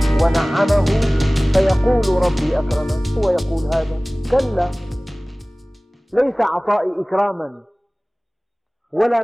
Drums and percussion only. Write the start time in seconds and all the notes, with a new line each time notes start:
0.01 snare, shaker
0.19 kick, closed hi-hat, shaker
0.35 snare, closed hi-hat, shaker
0.54 snare
0.68 kick, closed hi-hat, shaker
0.86 snare, closed hi-hat, shaker
1.02 snare, closed hi-hat, shaker
1.20 snare, closed hi-hat, low conga
1.36 snare, closed hi-hat, shaker
1.54 snare, closed hi-hat, shaker
1.69 kick, closed hi-hat, shaker
2.03 closed hi-hat, shaker
2.23 snare, shaker
2.37 snare, closed hi-hat, shaker
2.71 kick, closed hi-hat, shaker
2.89 kick, shaker
3.05 closed hi-hat, shaker
3.23 closed hi-hat
3.38 closed hi-hat, shaker
3.57 shaker
3.72 snare, closed hi-hat, shaker
4.06 closed hi-hat, shaker
4.24 snare, shaker
4.39 closed hi-hat, shaker
4.59 snare
4.73 snare, closed hi-hat, low conga, shaker
4.91 kick, shaker
5.07 snare, closed hi-hat, shaker
5.26 snare
5.40 kick, closed hi-hat, shaker
5.58 shaker
5.74 closed hi-hat, shaker
5.94 snare
6.08 closed hi-hat, shaker
6.27 snare, shaker
6.42 snare, closed hi-hat, shaker
6.60 kick
6.76 open hi-hat, shaker
6.94 closed hi-hat, shaker